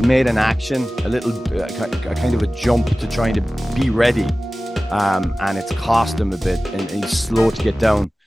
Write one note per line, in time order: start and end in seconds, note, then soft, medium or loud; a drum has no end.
0.00 0.49 C#2 loud
0.00 8.04 A#3 medium
0.00 8.04 F4 medium
0.00 8.04 F#4 medium
0.00 3.33 D#5 medium
0.00 kick loud
0.00 snare loud
0.27 open hi-hat loud
0.27 ride medium
0.41 closed hi-hat medium
0.51 kick loud
0.65 closed hi-hat soft
0.75 open hi-hat loud
0.75 ride medium
0.88 closed hi-hat medium
0.98 kick loud
0.98 snare loud
1.12 closed hi-hat medium
1.22 open hi-hat loud
1.22 ride medium
1.35 closed hi-hat medium
1.46 1.57 D#1 medium
1.46 kick loud
1.59 closed hi-hat medium
1.69 open hi-hat loud
1.69 ride medium
1.83 closed hi-hat medium
1.93 kick loud
1.93 snare loud
2.06 2.38 D#2 loud
2.16 open hi-hat loud
2.16 ride medium
2.30 closed hi-hat medium
2.40 kick loud
2.54 closed hi-hat soft
2.63 2.99 C#2 loud
2.63 open hi-hat loud
2.63 ride medium
2.77 closed hi-hat medium
2.87 kick loud
2.87 snare loud
3.01 3.33 D#1 loud
3.01 snare soft
3.01 closed hi-hat medium
3.11 open hi-hat loud
3.11 ride medium
3.24 closed hi-hat medium
3.34 3.80 D#1 loud
3.34 7.11 F5 medium
3.34 kick loud
3.48 closed hi-hat medium
3.58 open hi-hat loud
3.58 ride medium
3.72 closed hi-hat medium
3.82 4.27 C#2 loud
3.82 kick loud
3.82 snare loud
4.05 open hi-hat loud
4.05 ride medium
4.19 closed hi-hat medium
4.29 kick loud
4.43 closed hi-hat soft
4.52 open hi-hat loud
4.52 ride medium
4.66 closed hi-hat medium
4.76 kick loud
4.76 snare loud
4.90 closed hi-hat medium
5.00 open hi-hat loud
5.00 ride medium
5.13 closed hi-hat medium
5.23 5.35 D#1 medium
5.23 kick loud
5.37 closed hi-hat medium
5.47 open hi-hat loud
5.47 ride medium
5.61 closed hi-hat medium
5.71 kick loud
5.71 snare loud
5.84 6.16 D#2 loud
5.84 closed hi-hat soft
5.94 open hi-hat loud
5.94 ride medium
6.08 closed hi-hat medium
6.18 kick loud
6.32 open hi-hat medium
6.41 6.63 D#1 loud
6.41 open hi-hat loud
6.41 ride medium
6.55 closed hi-hat medium
6.65 snare medium
6.79 snare medium
6.79 closed hi-hat medium
6.89 open hi-hat loud
6.89 ride medium
7.03 snare medium
7.03 closed hi-hat medium
7.12 7.58 D#1 medium
7.12 8.04 D#5 medium
7.12 kick loud
7.26 closed hi-hat medium
7.36 7.44 A#3 loud
7.36 7.44 F4 medium
7.36 7.44 F#4 medium
7.36 7.44 D#5 loud
7.36 open hi-hat loud
7.36 ride medium
7.50 closed hi-hat medium
7.60 8.04 C#2 loud
7.60 kick loud
7.60 snare loud
7.83 open hi-hat loud
7.83 ride medium
7.97 closed hi-hat medium